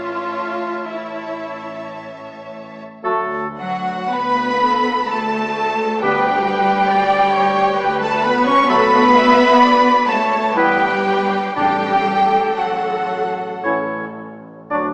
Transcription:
Already playing: A1 A2 F4 C#5 E5 A5
0.89 E4 C#5 E5 A5
3.03 D2 F#3 A3 F#4 A4
3.58 F#3 F#4 F#5
4.11 D2 B3 B4 B5
4.63 A4
5.10 D2 A3 A4 A5
6.02 D2 D3 G3 B3 G4 B4 G5
6.47 B4
6.90 D2 D5
7.34 C#5
7.79 D2 B4
8.01 A3 A4 A5
8.23 B3 B4 B5
8.46 C#4 C#5 C#6
8.68 D2 F#3 A3 B3 F#4 A4 B4 B5
9.14 E5
9.61 D2 D5
10.08 A3 A4 C#5 A5
10.56 G1 E3 G3 B3 E4 G4 B4 G5
11.56 A1 A2 D3 G3 D4 G4 A4 D5 G5
12.58 A1 F#3 F#4 F#5
13.64 A1 E3 C#4 E4 C#5
14.71 D2 F#3 D4 F#4 D5

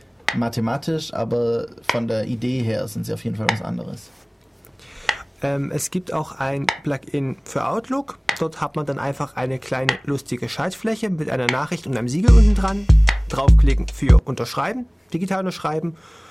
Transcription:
0.29 finger snap
1.89 finger snap
3.49 finger snap
5.09 finger snap
6.69 finger snap
8.29 finger snap
9.89 finger snap
11.49 finger snap
12.28 kick, closed hi-hat, crash
12.50 closed hi-hat
12.68 closed hi-hat
12.89 kick, closed hi-hat
13.07 finger snap, closed hi-hat
13.30 closed hi-hat
13.48 kick, closed hi-hat
13.70 closed hi-hat
13.88 closed hi-hat
14.09 kick, closed hi-hat

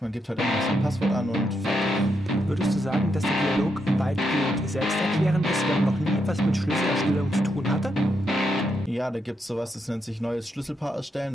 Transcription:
0.38 C2 G2 C3
0.71 C2 G2
1.03 C2 G2
1.35 C2 G2
1.65 C2 G2 C3
1.98 C2 G2
2.29 C2 G2
2.61 C2 G2
2.94 C2 G2
3.23 C2 G2 C3
3.56 C2 G2
3.87 C2 G2
4.18 C2 G2 C3
4.50 C2 G2
4.81 G#2 D#3 G#3
5.14 G#2 D#3
5.45 C2 G2 C3
5.76 C2 G2
6.06 C2 G2
6.39 C2 G2
6.70 C2 G2 C3
7.02 C2 G2
7.33 C2 G2
7.65 C2 G2
7.96 C2 G2
8.28 C2 G2 C3
8.59 C2 G2

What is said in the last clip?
Man gibt halt immer noch sein Passwort an und fertig. Würdest du sagen, dass der Dialog weitgehend selbsterklärend ist, wenn man noch nie etwas mit Schlüsselerstellung zu tun hatte? Ja, da gibt es sowas, das nennt sich neues Schlüsselpaar erstellen.